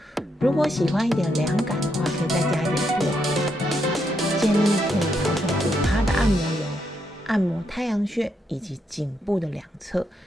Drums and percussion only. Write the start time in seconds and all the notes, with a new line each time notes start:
0.17 kick
0.41 closed hi-hat
0.53 closed hi-hat
0.64 kick
0.76 closed hi-hat
0.88 closed hi-hat
1.00 closed hi-hat
1.12 kick, closed hi-hat
1.23 closed hi-hat
1.35 closed hi-hat
1.47 closed hi-hat
1.59 kick, closed hi-hat
1.71 closed hi-hat
1.82 closed hi-hat
1.94 closed hi-hat
2.06 kick, snare, closed hi-hat
2.18 closed hi-hat
2.30 open hi-hat
2.41 closed hi-hat
2.53 kick, closed hi-hat
2.65 closed hi-hat
2.77 snare, open hi-hat
2.89 closed hi-hat
3.01 kick, snare, closed hi-hat
3.12 closed hi-hat
3.24 open hi-hat
3.36 snare, closed hi-hat
3.48 kick, closed hi-hat
3.60 closed hi-hat
3.71 snare, open hi-hat
3.83 closed hi-hat
3.95 kick, snare, closed hi-hat
4.07 closed hi-hat
4.19 snare, open hi-hat
4.31 closed hi-hat
4.42 kick, snare, closed hi-hat
4.54 closed hi-hat
4.66 snare, open hi-hat
4.78 closed hi-hat
4.89 kick, snare, closed hi-hat
5.01 snare, closed hi-hat
5.13 snare, open hi-hat
5.25 snare, closed hi-hat
5.37 kick, snare, closed hi-hat
5.49 snare, closed hi-hat
5.60 snare, open hi-hat
5.72 snare
5.84 kick, snare
6.08 kick, crash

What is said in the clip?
如果喜欢一点凉感的话，可以再加一点薄荷。建议可以调成五趴的按摩油，按摩太阳穴以及颈部的两侧，